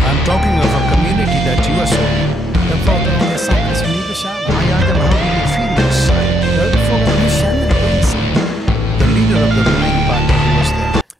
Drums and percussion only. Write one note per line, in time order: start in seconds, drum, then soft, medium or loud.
0.62 snare loud
0.62 open hi-hat medium
0.94 kick loud
1.25 open hi-hat medium
1.58 kick loud
1.90 snare loud
1.90 open hi-hat medium
2.55 kick loud
2.55 open hi-hat medium
2.87 kick loud
3.19 snare loud
3.19 open hi-hat medium
3.51 kick loud
3.84 open hi-hat medium
4.49 snare medium
4.62 high tom medium
4.79 mid tom medium
4.95 floor tom loud
5.11 kick loud
5.11 crash loud
5.76 snare loud
5.76 open hi-hat medium
6.09 kick loud
6.41 open hi-hat medium
6.73 kick loud
7.05 snare loud
7.05 open hi-hat medium
7.71 kick loud
7.71 open hi-hat medium
8.03 kick loud
8.34 snare loud
8.34 open hi-hat medium
8.68 kick loud
9.00 kick loud
9.00 open hi-hat medium
9.65 snare loud
9.65 open hi-hat medium
10.29 kick loud
10.29 crash loud
10.93 snare loud
10.93 open hi-hat medium